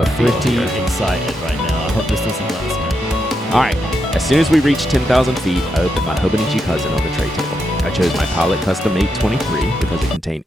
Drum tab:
CC |------------------------------|------------------------------|------------------------------|------------------------------|
RD |x--x--x--x--x--x--x--x--x--x--|x--x--x--x--x--x--x--x--x--x--|x--x--x--x--x--x--x--x--x--x--|x--x--x--x--x--x--x--x--x-----|
SD |---o--o--o--o--o--o-----------|------o-----------o--------o--|------o-----o-----o--o-----o--|---o--o--------o--o--------o-o|
BD |o-----------o--o-----o--o--o--|o-----------o--o--------o--o--|o-----------o--o-----o--o--o--|o-----------o--o--------o-----|

CC |x-----------------------------|
RD |---x--x--x--x--x--x--x--x--x--|
SD |------o-----------o--------o--|
BD |o-----------o--o-----o--o--o--|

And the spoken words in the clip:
a pretty excited right now. I hope this doesn't let us down. All right. As soon as we reached 10,000 feet, I opened my Hobonichi cousin on the tray table. I chose my Pilot Custom 823 because it contained